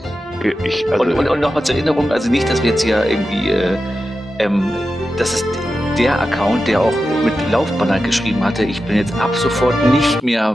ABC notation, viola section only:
X:1
M:2/4
L:1/16
Q:1/4=106
K:F
V:1 name="Viola section"
F3 G A3 F | D3 C D3 C | G3 A B2 G F | E4 z4 |
F3 G A3 F | D3 C D3 C | [K:Bb] G2 E2 D2 C2 | B,6 z2 |
B3 c d3 B |]